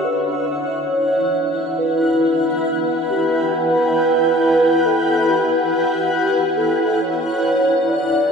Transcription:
Already playing: D4 E5 F#5
0.04 E4 B4
0.38 B4
0.46 C#5
1.78 B4
2.11 G5
3.10 G4
3.54 B4
4.85 A4
5.29 G4
6.57 A4
6.98 D4 C#5
7.14 A4
7.35 E5
7.88 D5

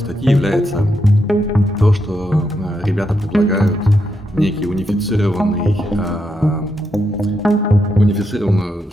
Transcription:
0.27 C#3
0.53 F3
0.78 G#2
1.04 G#2
1.29 G#3
1.55 G#2
1.81 G#2
2.32 D#3
2.83 G#2
3.09 G#2
3.35 G#3
3.60 G#2
3.86 G#2
4.37 D#3
4.89 G#2
5.14 G#2
5.40 G#3
5.66 G#2
5.91 G#2
6.42 D#3
6.93 G#2
7.19 G#2
7.45 G#3
7.71 G#2
7.96 G#2
8.47 G#2

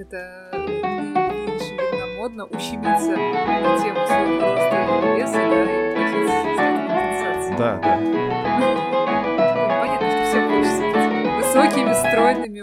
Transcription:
0.53 G4
0.67 G#4
0.83 F#4
0.98 D4
1.15 F#4
1.30 G#4
1.47 A4
1.60 B4
1.78 C5
1.92 B4
2.53 E2
2.83 E3 G#3 B3 E4 B4 G#5
3.01 B3 E4
3.15 B1 B2 E4 G#4
3.33 F#4 A4
3.45 E3 G#3 B3 E4 G#4 B4 G#5
3.64 G#4 C5
3.77 E2 G#4 B4
3.94 G#4 C5
4.08 D2 E3 G#3 B3 E4 G#4 B4 C#5 G#5
4.25 B3 E4 B4 D5
4.40 C#2 B2 B4 E5
4.57 B4 D5
4.70 B1 E3 G#3 B3 E4 G#4 B4 C#5 G#5
4.87 G#4 C5
5.01 A1 A2 A4 C#5
5.19 C#4 E4
5.32 E3 A3 C#4 E4 A4 C#5 A5
5.50 C#4 E4 A4 C#5
5.64 E2 A4 C#5
5.95 E3 A3 C#4 E4 B4 C#5 A5
6.12 E4 G#4
6.27 D2 D3 F#4 A4
6.44 E4 G#4
6.57 D3 A3 D4 F#4 D5 A5
6.75 C#4 D4 E4 F#4
6.89 A1 G#2 D4 F#4
7.20 F#2 A3 F#4 D5 A5
7.51 E2
7.82 E3 G#3 B3 E4 B4 G#5
8.12 B1 B2 E4 G#4
8.30 F#4 A4
8.44 E3 G#3 B3 E4 G#4 B4 G#5
8.61 G#4 C5
8.75 E2 G#4 B4
8.92 G#4 C5
9.06 E3 G#3 B3 E4 G#4 B4 C#5 G#5
9.23 B3 E4 B4 D5
9.38 F#2 B2 B4 E5
9.55 B4 D5
9.69 E2 C#3 B3 E4 G#4 B4 C#5 G#5
9.86 G#4 C5
10.00 D2 D3 F#4 A4
10.31 D3 A3 D4 F#4 D5 A5
10.48 E4 G#4
10.63 C#2 A2 D4 F#4
10.79 E4 G#4
10.93 D2 D3 A3 D4 F#4 A4 D5 A5
11.11 F#4 A#4
11.24 E2 G#4 B4
11.41 G#4 C5
11.55 E3 G#3 B3 E4 G#4 B4 C#5 G#5
11.73 B4 D5
11.86 B1 B2 B4 E5
12.04 E5 G#5
12.16 E3 G#3 B3 E4 B4 G#5
12.34 B3 E4

